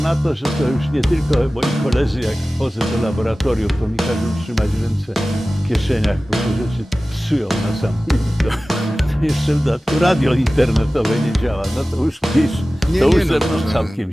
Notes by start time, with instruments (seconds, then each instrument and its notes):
Already playing: picked electric bass D2
0.45 picked electric bass D2, snare, open hi-hat
0.75 picked electric bass D2
1.03 picked electric bass D2, kick, open hi-hat
1.33 kick
1.63 picked electric bass D3, snare, open hi-hat
1.92 picked electric bass E1, kick
2.22 picked electric bass E1, open hi-hat
2.80 picked electric bass E1, snare, open hi-hat
3.11 picked electric bass E1
3.40 picked electric bass E1, kick, open hi-hat
3.70 kick
3.99 picked electric bass E2, snare, open hi-hat
4.57 picked electric bass G1, kick, open hi-hat
5.16 picked electric bass G1, snare, open hi-hat
5.45 picked electric bass G1
5.75 picked electric bass G1, kick, open hi-hat
6.04 kick
6.33 picked electric bass B1, snare, open hi-hat
6.92 picked electric bass A1, kick, open hi-hat
7.51 picked electric bass A1, snare, open hi-hat
7.81 picked electric bass A1
8.10 picked electric bass A1, kick, open hi-hat
8.40 kick
8.70 picked electric bass A2, snare, open hi-hat
8.99 picked electric bass D2, kick
9.29 picked electric bass D2, open hi-hat
9.87 picked electric bass D2, snare, open hi-hat
10.03 snare
10.17 picked electric bass D2
10.46 picked electric bass D2, kick, open hi-hat
10.76 kick
11.05 picked electric bass D3, snare, open hi-hat
11.35 picked electric bass E1, kick
11.64 picked electric bass E1, open hi-hat
12.22 picked electric bass E1, snare, open hi-hat
12.53 picked electric bass E1
12.82 picked electric bass E1, kick, open hi-hat
13.12 kick
13.41 picked electric bass E2, snare, open hi-hat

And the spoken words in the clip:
na to, że to już nie tylko moi koledzy, jak wchodzę do laboratoriów, to mi każą trzymać ręce w kieszeniach, bo się rzeczy psują na sam mój widok. To jeszcze w dodatku radio internetowe nie działa. No to już, wiesz, to już ze mną całkiem